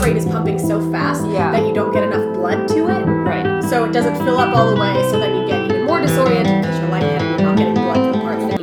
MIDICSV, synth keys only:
0, 0, Header, 1, 2, 480
1, 0, Start_track
1, 0, Key_signature, 1, "minor"
1, 0, Tempo, 375000
1, 90, Time_signature, 4, 2, 24, 8
1, 10964, End_track
2, 0, Start_track
2, 0, Title_t, "Synth keys"
2, 0, Program_c, 0, 88
2, 0, Control_c, 0, 64, 127
2, 50, Note_on_c, 0, 52, 69
2, 77, Note_on_c, 0, 64, 61
2, 103, Note_on_c, 0, 67, 60
2, 109, Control_c, 0, 64, 0
2, 130, Note_on_c, 0, 71, 72
2, 335, Control_c, 0, 64, 127
2, 1951, Note_off_c, 0, 52, 0
2, 1965, Note_off_c, 0, 64, 0
2, 1971, Note_on_c, 0, 57, 72
2, 1978, Note_off_c, 0, 67, 0
2, 1992, Note_off_c, 0, 71, 0
2, 1998, Note_on_c, 0, 64, 62
2, 2024, Control_c, 0, 64, 0
2, 2025, Note_on_c, 0, 67, 66
2, 2051, Note_on_c, 0, 72, 72
2, 2276, Control_c, 0, 64, 127
2, 3636, Note_off_c, 0, 57, 0
2, 3650, Note_off_c, 0, 64, 0
2, 3664, Note_off_c, 0, 67, 0
2, 3668, Note_on_c, 0, 57, 51
2, 3677, Note_off_c, 0, 72, 0
2, 3681, Note_on_c, 0, 64, 49
2, 3695, Note_on_c, 0, 67, 48
2, 3708, Note_on_c, 0, 72, 58
2, 3886, Note_on_c, 0, 52, 72
2, 3897, Note_off_c, 0, 64, 0
2, 3912, Note_on_c, 0, 64, 60
2, 3919, Note_off_c, 0, 57, 0
2, 3923, Note_off_c, 0, 67, 0
2, 3939, Note_off_c, 0, 72, 0
2, 3939, Note_on_c, 0, 67, 61
2, 3948, Control_c, 0, 64, 0
2, 3965, Note_on_c, 0, 71, 72
2, 4175, Control_c, 0, 64, 127
2, 5789, Note_off_c, 0, 52, 0
2, 5802, Note_off_c, 0, 64, 0
2, 5806, Note_on_c, 0, 48, 66
2, 5816, Note_off_c, 0, 67, 0
2, 5829, Note_off_c, 0, 71, 0
2, 5832, Note_on_c, 0, 60, 61
2, 5859, Note_on_c, 0, 64, 63
2, 5869, Control_c, 0, 64, 0
2, 5885, Note_on_c, 0, 67, 75
2, 6115, Control_c, 0, 64, 127
2, 7709, Note_off_c, 0, 48, 0
2, 7722, Note_off_c, 0, 60, 0
2, 7729, Note_on_c, 0, 52, 68
2, 7736, Note_off_c, 0, 64, 0
2, 7749, Note_off_c, 0, 67, 0
2, 7755, Note_on_c, 0, 64, 66
2, 7782, Note_on_c, 0, 67, 67
2, 7784, Control_c, 0, 64, 0
2, 7808, Note_on_c, 0, 71, 79
2, 7995, Control_c, 0, 64, 127
2, 9630, Note_off_c, 0, 52, 0
2, 9644, Note_off_c, 0, 64, 0
2, 9648, Note_on_c, 0, 57, 74
2, 9658, Note_off_c, 0, 67, 0
2, 9671, Note_off_c, 0, 71, 0
2, 9674, Note_on_c, 0, 64, 67
2, 9701, Note_on_c, 0, 67, 66
2, 9709, Control_c, 0, 64, 0
2, 9727, Note_on_c, 0, 72, 81
2, 9928, Control_c, 0, 64, 127
2, 10964, Note_off_c, 0, 57, 0
2, 10964, Note_off_c, 0, 64, 0
2, 10964, Note_off_c, 0, 67, 0
2, 10964, Note_off_c, 0, 72, 0
2, 10964, End_track
0, 0, End_of_file